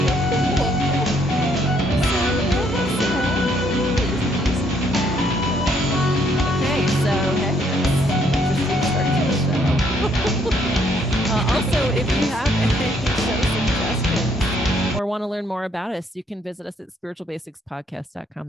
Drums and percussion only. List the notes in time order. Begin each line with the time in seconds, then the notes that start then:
0.08 kick, open hi-hat
0.33 snare, open hi-hat
0.57 kick, open hi-hat
0.83 open hi-hat
1.06 snare, open hi-hat
1.31 open hi-hat
1.55 snare
1.80 mid tom
1.92 floor tom
2.03 kick, splash, crash
2.28 open hi-hat
2.52 kick, open hi-hat
2.76 open hi-hat
3.00 snare, open hi-hat
3.25 open hi-hat
3.49 open hi-hat
3.73 open hi-hat
3.98 kick, open hi-hat
4.22 open hi-hat
4.46 kick, open hi-hat
4.70 open hi-hat
4.95 snare, open hi-hat
5.20 open hi-hat
5.43 open hi-hat
5.67 kick, crash
6.16 open hi-hat
6.40 kick, open hi-hat
6.64 snare, open hi-hat
6.88 snare, open hi-hat
7.13 open hi-hat
7.36 open hi-hat
7.60 open hi-hat
7.84 kick, open hi-hat
8.10 open hi-hat
8.34 kick, open hi-hat
8.59 open hi-hat
8.83 snare, open hi-hat
9.06 open hi-hat
9.31 snare
9.55 mid tom
9.67 floor tom
9.79 kick, open hi-hat
10.03 open hi-hat
10.15 kick
10.27 snare, open hi-hat
10.51 kick, open hi-hat
10.76 kick, open hi-hat
11.01 open hi-hat
11.13 kick
11.25 snare, open hi-hat
11.49 kick, open hi-hat
11.73 kick, open hi-hat
11.98 open hi-hat
12.10 kick, snare
12.22 snare, open hi-hat
12.46 kick, open hi-hat
12.69 kick, open hi-hat
12.94 open hi-hat
13.07 kick
13.18 snare, open hi-hat
13.43 kick, open hi-hat
13.67 kick, crash
13.93 open hi-hat
14.04 kick
14.16 snare, open hi-hat
14.41 kick, open hi-hat
14.66 kick, open hi-hat
14.90 open hi-hat